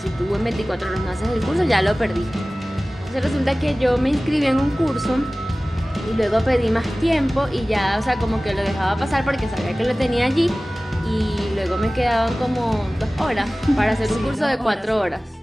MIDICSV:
0, 0, Header, 1, 5, 480
1, 0, Start_track
1, 0, Tempo, 452148
1, 74, Time_signature, 4, 2, 24, 8
1, 15235, End_track
2, 0, Start_track
2, 0, Title_t, "Harmonica"
2, 0, Program_c, 0, 22
2, 0, Note_on_c, 0, 76, 100
2, 534, Note_off_c, 0, 76, 0
2, 865, Note_on_c, 0, 76, 107
2, 1047, Note_on_c, 0, 71, 94
2, 1063, Note_off_c, 0, 76, 0
2, 1207, Note_on_c, 0, 76, 83
2, 1223, Note_off_c, 0, 71, 0
2, 1345, Note_off_c, 0, 76, 0
2, 1352, Note_on_c, 0, 76, 80
2, 1508, Note_off_c, 0, 76, 0
2, 1518, Note_on_c, 0, 71, 83
2, 1671, Note_off_c, 0, 71, 0
2, 1699, Note_on_c, 0, 76, 70
2, 1843, Note_off_c, 0, 76, 0
2, 1872, Note_on_c, 0, 76, 93
2, 1984, Note_on_c, 0, 71, 82
2, 2000, Note_off_c, 0, 76, 0
2, 2186, Note_on_c, 0, 76, 77
2, 2202, Note_off_c, 0, 71, 0
2, 2326, Note_off_c, 0, 76, 0
2, 2337, Note_on_c, 0, 76, 96
2, 3257, Note_off_c, 0, 76, 0
2, 4726, Note_on_c, 0, 76, 106
2, 4863, Note_off_c, 0, 76, 0
2, 4870, Note_on_c, 0, 71, 102
2, 5047, Note_on_c, 0, 76, 90
2, 5063, Note_off_c, 0, 71, 0
2, 5195, Note_off_c, 0, 76, 0
2, 5238, Note_on_c, 0, 76, 92
2, 5388, Note_on_c, 0, 71, 96
2, 5404, Note_off_c, 0, 76, 0
2, 5518, Note_off_c, 0, 71, 0
2, 5524, Note_on_c, 0, 76, 85
2, 5673, Note_off_c, 0, 76, 0
2, 5695, Note_on_c, 0, 76, 100
2, 5833, Note_off_c, 0, 76, 0
2, 5839, Note_on_c, 0, 71, 83
2, 5984, Note_on_c, 0, 76, 83
2, 6000, Note_off_c, 0, 71, 0
2, 6143, Note_off_c, 0, 76, 0
2, 6180, Note_on_c, 0, 76, 98
2, 7098, Note_off_c, 0, 76, 0
2, 8235, Note_on_c, 0, 86, 107
2, 8538, Note_on_c, 0, 83, 94
2, 8554, Note_off_c, 0, 86, 0
2, 8730, Note_on_c, 0, 86, 110
2, 8745, Note_off_c, 0, 83, 0
2, 8876, Note_on_c, 0, 79, 91
2, 8892, Note_off_c, 0, 86, 0
2, 9030, Note_off_c, 0, 79, 0
2, 9046, Note_on_c, 0, 83, 78
2, 9195, Note_off_c, 0, 83, 0
2, 9201, Note_on_c, 0, 79, 81
2, 9338, Note_on_c, 0, 83, 74
2, 9354, Note_off_c, 0, 79, 0
2, 9517, Note_on_c, 0, 79, 84
2, 9533, Note_off_c, 0, 83, 0
2, 9671, Note_off_c, 0, 79, 0
2, 9692, Note_on_c, 0, 81, 99
2, 9828, Note_on_c, 0, 79, 87
2, 9844, Note_off_c, 0, 81, 0
2, 9984, Note_on_c, 0, 81, 99
2, 10000, Note_off_c, 0, 79, 0
2, 10160, Note_on_c, 0, 74, 96
2, 10176, Note_off_c, 0, 81, 0
2, 10323, Note_on_c, 0, 79, 85
2, 10339, Note_off_c, 0, 74, 0
2, 10494, Note_on_c, 0, 74, 97
2, 10510, Note_off_c, 0, 79, 0
2, 10658, Note_on_c, 0, 79, 99
2, 10674, Note_off_c, 0, 74, 0
2, 10814, Note_on_c, 0, 71, 94
2, 10829, Note_off_c, 0, 79, 0
2, 10977, Note_on_c, 0, 74, 85
2, 10993, Note_off_c, 0, 71, 0
2, 11122, Note_off_c, 0, 74, 0
2, 11141, Note_on_c, 0, 71, 112
2, 12062, Note_off_c, 0, 71, 0
2, 12403, Note_on_c, 0, 76, 98
2, 12556, Note_off_c, 0, 76, 0
2, 12588, Note_on_c, 0, 79, 98
2, 12913, Note_on_c, 0, 83, 90
2, 12929, Note_off_c, 0, 79, 0
2, 13047, Note_on_c, 0, 76, 103
2, 13062, Note_off_c, 0, 83, 0
2, 13333, Note_off_c, 0, 76, 0
2, 14338, Note_on_c, 0, 76, 94
2, 14476, Note_off_c, 0, 76, 0
2, 14482, Note_on_c, 0, 79, 97
2, 14819, Note_on_c, 0, 83, 94
2, 14834, Note_off_c, 0, 79, 0
2, 14964, Note_off_c, 0, 83, 0
2, 14972, Note_on_c, 0, 74, 114
2, 15235, Note_off_c, 0, 74, 0
2, 15235, End_track
3, 0, Start_track
3, 0, Title_t, "Tonewheel organ"
3, 0, Program_c, 1, 16
3, 63, Note_on_c, 1, 74, 66
3, 65, Note_on_c, 1, 59, 61
3, 66, Note_on_c, 1, 64, 58
3, 66, Note_on_c, 1, 68, 66
3, 1969, Note_off_c, 1, 74, 0
3, 1970, Note_off_c, 1, 59, 0
3, 1971, Note_off_c, 1, 64, 0
3, 1971, Note_off_c, 1, 68, 0
3, 2011, Note_on_c, 1, 67, 66
3, 2012, Note_on_c, 1, 73, 67
3, 2026, Note_on_c, 1, 57, 63
3, 2028, Note_on_c, 1, 64, 65
3, 5802, Note_off_c, 1, 67, 0
3, 5802, Note_off_c, 1, 73, 0
3, 5809, Note_off_c, 1, 64, 0
3, 5810, Note_off_c, 1, 57, 0
3, 5818, Note_on_c, 1, 68, 68
3, 5822, Note_on_c, 1, 64, 69
3, 5823, Note_on_c, 1, 74, 64
3, 5837, Note_on_c, 1, 59, 69
3, 9629, Note_off_c, 1, 68, 0
3, 9630, Note_off_c, 1, 59, 0
3, 9631, Note_off_c, 1, 64, 0
3, 9631, Note_off_c, 1, 74, 0
3, 9643, Note_on_c, 1, 59, 66
3, 9648, Note_on_c, 1, 66, 61
3, 9649, Note_on_c, 1, 69, 62
3, 9656, Note_on_c, 1, 75, 67
3, 11562, Note_off_c, 1, 59, 0
3, 11565, Note_off_c, 1, 66, 0
3, 11565, Note_off_c, 1, 69, 0
3, 11569, Note_off_c, 1, 75, 0
3, 11604, Note_on_c, 1, 69, 62
3, 11606, Note_on_c, 1, 76, 71
3, 11608, Note_on_c, 1, 67, 63
3, 11610, Note_on_c, 1, 61, 64
3, 13494, Note_off_c, 1, 69, 0
3, 13504, Note_off_c, 1, 76, 0
3, 13505, Note_off_c, 1, 67, 0
3, 13506, Note_off_c, 1, 61, 0
3, 13506, Note_on_c, 1, 69, 62
3, 13506, Note_on_c, 1, 77, 60
3, 13519, Note_on_c, 1, 72, 67
3, 13529, Note_on_c, 1, 63, 57
3, 13673, Note_off_c, 1, 69, 0
3, 13673, Note_off_c, 1, 77, 0
3, 13679, Note_off_c, 1, 72, 0
3, 13683, Note_on_c, 1, 62, 77
3, 13684, Note_off_c, 1, 63, 0
3, 13694, Note_on_c, 1, 76, 80
3, 13699, Note_on_c, 1, 68, 78
3, 13699, Note_on_c, 1, 71, 75
3, 15235, Note_off_c, 1, 62, 0
3, 15235, Note_off_c, 1, 68, 0
3, 15235, Note_off_c, 1, 71, 0
3, 15235, Note_off_c, 1, 76, 0
3, 15235, End_track
4, 0, Start_track
4, 0, Title_t, "Picked electric bass"
4, 0, Program_c, 2, 34
4, 70, Note_on_c, 2, 35, 78
4, 538, Note_off_c, 2, 35, 0
4, 551, Note_on_c, 2, 37, 84
4, 1018, Note_off_c, 2, 37, 0
4, 1025, Note_on_c, 2, 38, 81
4, 1482, Note_off_c, 2, 38, 0
4, 1488, Note_on_c, 2, 40, 88
4, 1967, Note_off_c, 2, 40, 0
4, 1991, Note_on_c, 2, 45, 90
4, 2458, Note_off_c, 2, 45, 0
4, 2469, Note_on_c, 2, 43, 87
4, 2936, Note_off_c, 2, 43, 0
4, 2946, Note_on_c, 2, 42, 88
4, 3403, Note_off_c, 2, 42, 0
4, 3410, Note_on_c, 2, 40, 84
4, 3886, Note_off_c, 2, 40, 0
4, 3907, Note_on_c, 2, 37, 90
4, 4375, Note_off_c, 2, 37, 0
4, 4391, Note_on_c, 2, 35, 89
4, 4857, Note_off_c, 2, 35, 0
4, 4866, Note_on_c, 2, 33, 92
4, 5322, Note_off_c, 2, 33, 0
4, 5329, Note_on_c, 2, 31, 94
4, 5805, Note_off_c, 2, 31, 0
4, 5827, Note_on_c, 2, 28, 90
4, 6295, Note_off_c, 2, 28, 0
4, 6305, Note_on_c, 2, 30, 99
4, 6774, Note_off_c, 2, 30, 0
4, 6780, Note_on_c, 2, 28, 85
4, 7246, Note_off_c, 2, 28, 0
4, 7252, Note_on_c, 2, 32, 89
4, 7728, Note_off_c, 2, 32, 0
4, 7741, Note_on_c, 2, 35, 81
4, 8025, Note_off_c, 2, 35, 0
4, 8216, Note_on_c, 2, 37, 97
4, 8690, Note_off_c, 2, 37, 0
4, 8709, Note_on_c, 2, 38, 87
4, 9177, Note_off_c, 2, 38, 0
4, 9199, Note_on_c, 2, 40, 85
4, 9663, Note_off_c, 2, 40, 0
4, 9672, Note_on_c, 2, 42, 84
4, 10139, Note_off_c, 2, 42, 0
4, 10158, Note_on_c, 2, 45, 84
4, 10623, Note_off_c, 2, 45, 0
4, 10635, Note_on_c, 2, 44, 82
4, 11102, Note_off_c, 2, 44, 0
4, 11120, Note_on_c, 2, 42, 92
4, 11585, Note_off_c, 2, 42, 0
4, 11593, Note_on_c, 2, 40, 84
4, 12061, Note_off_c, 2, 40, 0
4, 12075, Note_on_c, 2, 38, 92
4, 12542, Note_off_c, 2, 38, 0
4, 12562, Note_on_c, 2, 37, 79
4, 13023, Note_off_c, 2, 37, 0
4, 13030, Note_on_c, 2, 33, 89
4, 13500, Note_off_c, 2, 33, 0
4, 13516, Note_on_c, 2, 28, 88
4, 13983, Note_off_c, 2, 28, 0
4, 13994, Note_on_c, 2, 30, 97
4, 14462, Note_off_c, 2, 30, 0
4, 14467, Note_on_c, 2, 32, 90
4, 14938, Note_off_c, 2, 32, 0
4, 14949, Note_on_c, 2, 33, 96
4, 15235, Note_off_c, 2, 33, 0
4, 15235, End_track
5, 0, Start_track
5, 0, Title_t, "Drums"
5, 66, Note_on_c, 9, 36, 106
5, 70, Note_on_c, 9, 51, 85
5, 173, Note_off_c, 9, 36, 0
5, 176, Note_off_c, 9, 51, 0
5, 363, Note_on_c, 9, 36, 82
5, 365, Note_on_c, 9, 51, 61
5, 470, Note_off_c, 9, 36, 0
5, 471, Note_off_c, 9, 51, 0
5, 542, Note_on_c, 9, 51, 72
5, 558, Note_on_c, 9, 38, 99
5, 648, Note_off_c, 9, 51, 0
5, 664, Note_off_c, 9, 38, 0
5, 845, Note_on_c, 9, 51, 67
5, 951, Note_off_c, 9, 51, 0
5, 1021, Note_on_c, 9, 51, 85
5, 1025, Note_on_c, 9, 36, 115
5, 1127, Note_off_c, 9, 51, 0
5, 1131, Note_off_c, 9, 36, 0
5, 1322, Note_on_c, 9, 51, 72
5, 1325, Note_on_c, 9, 36, 76
5, 1428, Note_off_c, 9, 51, 0
5, 1432, Note_off_c, 9, 36, 0
5, 1504, Note_on_c, 9, 51, 88
5, 1520, Note_on_c, 9, 38, 105
5, 1610, Note_off_c, 9, 51, 0
5, 1626, Note_off_c, 9, 38, 0
5, 1803, Note_on_c, 9, 51, 69
5, 1909, Note_off_c, 9, 51, 0
5, 1988, Note_on_c, 9, 51, 84
5, 1990, Note_on_c, 9, 36, 99
5, 2094, Note_off_c, 9, 51, 0
5, 2096, Note_off_c, 9, 36, 0
5, 2289, Note_on_c, 9, 36, 83
5, 2289, Note_on_c, 9, 51, 77
5, 2395, Note_off_c, 9, 36, 0
5, 2396, Note_off_c, 9, 51, 0
5, 2474, Note_on_c, 9, 51, 75
5, 2490, Note_on_c, 9, 38, 103
5, 2580, Note_off_c, 9, 51, 0
5, 2596, Note_off_c, 9, 38, 0
5, 2776, Note_on_c, 9, 51, 67
5, 2882, Note_off_c, 9, 51, 0
5, 2953, Note_on_c, 9, 36, 99
5, 2953, Note_on_c, 9, 51, 85
5, 3059, Note_off_c, 9, 36, 0
5, 3059, Note_off_c, 9, 51, 0
5, 3257, Note_on_c, 9, 51, 61
5, 3363, Note_off_c, 9, 51, 0
5, 3426, Note_on_c, 9, 51, 82
5, 3442, Note_on_c, 9, 38, 99
5, 3532, Note_off_c, 9, 51, 0
5, 3548, Note_off_c, 9, 38, 0
5, 3607, Note_on_c, 9, 38, 31
5, 3713, Note_off_c, 9, 38, 0
5, 3737, Note_on_c, 9, 51, 57
5, 3844, Note_off_c, 9, 51, 0
5, 3906, Note_on_c, 9, 51, 76
5, 3907, Note_on_c, 9, 36, 110
5, 4012, Note_off_c, 9, 51, 0
5, 4014, Note_off_c, 9, 36, 0
5, 4206, Note_on_c, 9, 36, 87
5, 4208, Note_on_c, 9, 51, 63
5, 4312, Note_off_c, 9, 36, 0
5, 4314, Note_off_c, 9, 51, 0
5, 4385, Note_on_c, 9, 51, 82
5, 4401, Note_on_c, 9, 38, 100
5, 4491, Note_off_c, 9, 51, 0
5, 4507, Note_off_c, 9, 38, 0
5, 4683, Note_on_c, 9, 51, 65
5, 4789, Note_off_c, 9, 51, 0
5, 4866, Note_on_c, 9, 36, 105
5, 4866, Note_on_c, 9, 51, 84
5, 4972, Note_off_c, 9, 36, 0
5, 4972, Note_off_c, 9, 51, 0
5, 5172, Note_on_c, 9, 51, 70
5, 5278, Note_off_c, 9, 51, 0
5, 5347, Note_on_c, 9, 51, 85
5, 5363, Note_on_c, 9, 38, 116
5, 5454, Note_off_c, 9, 51, 0
5, 5470, Note_off_c, 9, 38, 0
5, 5655, Note_on_c, 9, 51, 65
5, 5761, Note_off_c, 9, 51, 0
5, 5831, Note_on_c, 9, 36, 105
5, 5833, Note_on_c, 9, 51, 92
5, 5937, Note_off_c, 9, 36, 0
5, 5940, Note_off_c, 9, 51, 0
5, 6130, Note_on_c, 9, 36, 92
5, 6137, Note_on_c, 9, 51, 69
5, 6236, Note_off_c, 9, 36, 0
5, 6243, Note_off_c, 9, 51, 0
5, 6314, Note_on_c, 9, 51, 87
5, 6330, Note_on_c, 9, 38, 101
5, 6420, Note_off_c, 9, 51, 0
5, 6436, Note_off_c, 9, 38, 0
5, 6609, Note_on_c, 9, 51, 70
5, 6715, Note_off_c, 9, 51, 0
5, 6790, Note_on_c, 9, 36, 114
5, 6790, Note_on_c, 9, 51, 92
5, 6896, Note_off_c, 9, 36, 0
5, 6896, Note_off_c, 9, 51, 0
5, 7086, Note_on_c, 9, 51, 62
5, 7193, Note_off_c, 9, 51, 0
5, 7262, Note_on_c, 9, 51, 93
5, 7277, Note_on_c, 9, 38, 105
5, 7368, Note_off_c, 9, 51, 0
5, 7384, Note_off_c, 9, 38, 0
5, 7565, Note_on_c, 9, 51, 65
5, 7671, Note_off_c, 9, 51, 0
5, 7738, Note_on_c, 9, 51, 79
5, 7746, Note_on_c, 9, 36, 98
5, 7844, Note_off_c, 9, 51, 0
5, 7852, Note_off_c, 9, 36, 0
5, 8044, Note_on_c, 9, 51, 68
5, 8046, Note_on_c, 9, 36, 90
5, 8151, Note_off_c, 9, 51, 0
5, 8152, Note_off_c, 9, 36, 0
5, 8224, Note_on_c, 9, 51, 75
5, 8239, Note_on_c, 9, 38, 99
5, 8330, Note_off_c, 9, 51, 0
5, 8346, Note_off_c, 9, 38, 0
5, 8526, Note_on_c, 9, 51, 58
5, 8632, Note_off_c, 9, 51, 0
5, 8709, Note_on_c, 9, 51, 81
5, 8710, Note_on_c, 9, 36, 107
5, 8815, Note_off_c, 9, 51, 0
5, 8816, Note_off_c, 9, 36, 0
5, 9011, Note_on_c, 9, 36, 75
5, 9014, Note_on_c, 9, 51, 64
5, 9117, Note_off_c, 9, 36, 0
5, 9120, Note_off_c, 9, 51, 0
5, 9192, Note_on_c, 9, 51, 79
5, 9208, Note_on_c, 9, 38, 109
5, 9298, Note_off_c, 9, 51, 0
5, 9314, Note_off_c, 9, 38, 0
5, 9516, Note_on_c, 9, 38, 54
5, 9580, Note_on_c, 9, 43, 80
5, 9622, Note_off_c, 9, 38, 0
5, 9666, Note_on_c, 9, 51, 82
5, 9671, Note_on_c, 9, 36, 107
5, 9687, Note_off_c, 9, 43, 0
5, 9773, Note_off_c, 9, 51, 0
5, 9777, Note_off_c, 9, 36, 0
5, 9962, Note_on_c, 9, 51, 75
5, 9970, Note_on_c, 9, 36, 90
5, 10068, Note_off_c, 9, 51, 0
5, 10076, Note_off_c, 9, 36, 0
5, 10155, Note_on_c, 9, 51, 95
5, 10171, Note_on_c, 9, 38, 112
5, 10262, Note_off_c, 9, 51, 0
5, 10278, Note_off_c, 9, 38, 0
5, 10448, Note_on_c, 9, 51, 72
5, 10554, Note_off_c, 9, 51, 0
5, 10631, Note_on_c, 9, 51, 91
5, 10634, Note_on_c, 9, 36, 115
5, 10737, Note_off_c, 9, 51, 0
5, 10740, Note_off_c, 9, 36, 0
5, 10939, Note_on_c, 9, 51, 67
5, 11045, Note_off_c, 9, 51, 0
5, 11123, Note_on_c, 9, 51, 82
5, 11139, Note_on_c, 9, 38, 102
5, 11229, Note_off_c, 9, 51, 0
5, 11245, Note_off_c, 9, 38, 0
5, 11422, Note_on_c, 9, 51, 64
5, 11528, Note_off_c, 9, 51, 0
5, 11598, Note_on_c, 9, 51, 79
5, 11599, Note_on_c, 9, 36, 104
5, 11704, Note_off_c, 9, 51, 0
5, 11705, Note_off_c, 9, 36, 0
5, 11893, Note_on_c, 9, 51, 73
5, 11897, Note_on_c, 9, 36, 87
5, 11999, Note_off_c, 9, 51, 0
5, 12003, Note_off_c, 9, 36, 0
5, 12075, Note_on_c, 9, 51, 90
5, 12091, Note_on_c, 9, 38, 94
5, 12181, Note_off_c, 9, 51, 0
5, 12197, Note_off_c, 9, 38, 0
5, 12375, Note_on_c, 9, 51, 66
5, 12481, Note_off_c, 9, 51, 0
5, 12557, Note_on_c, 9, 51, 82
5, 12558, Note_on_c, 9, 36, 112
5, 12663, Note_off_c, 9, 51, 0
5, 12664, Note_off_c, 9, 36, 0
5, 12855, Note_on_c, 9, 51, 64
5, 12961, Note_off_c, 9, 51, 0
5, 13029, Note_on_c, 9, 51, 88
5, 13045, Note_on_c, 9, 38, 104
5, 13135, Note_off_c, 9, 51, 0
5, 13151, Note_off_c, 9, 38, 0
5, 13325, Note_on_c, 9, 51, 64
5, 13431, Note_off_c, 9, 51, 0
5, 13504, Note_on_c, 9, 51, 82
5, 13511, Note_on_c, 9, 36, 98
5, 13610, Note_off_c, 9, 51, 0
5, 13617, Note_off_c, 9, 36, 0
5, 13805, Note_on_c, 9, 51, 73
5, 13812, Note_on_c, 9, 36, 85
5, 13912, Note_off_c, 9, 51, 0
5, 13919, Note_off_c, 9, 36, 0
5, 13992, Note_on_c, 9, 51, 85
5, 14008, Note_on_c, 9, 38, 97
5, 14098, Note_off_c, 9, 51, 0
5, 14114, Note_off_c, 9, 38, 0
5, 14294, Note_on_c, 9, 51, 69
5, 14400, Note_off_c, 9, 51, 0
5, 14470, Note_on_c, 9, 51, 105
5, 14474, Note_on_c, 9, 36, 119
5, 14576, Note_off_c, 9, 51, 0
5, 14580, Note_off_c, 9, 36, 0
5, 14776, Note_on_c, 9, 51, 68
5, 14882, Note_off_c, 9, 51, 0
5, 14952, Note_on_c, 9, 51, 93
5, 14968, Note_on_c, 9, 38, 106
5, 15058, Note_off_c, 9, 51, 0
5, 15074, Note_off_c, 9, 38, 0
5, 15235, End_track
0, 0, End_of_file